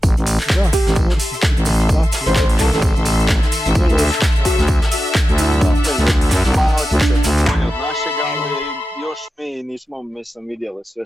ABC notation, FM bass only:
X:1
M:4/4
L:1/16
Q:"Swing 16ths" 1/4=129
K:Am
V:1 name="FM bass" clef=bass
A,,, A,,,2 z4 A,,,2 z4 A,,,3- | A,,, z2 A,,,3 C,, A,,,2 A,,,4 z2 A,,, | D,, D,,2 z4 D,,2 z4 D,,3- | D,, z2 D,,3 ^F,, C,,2 z2 D,, z2 D,,2 |
A,,,2 z12 z2 |]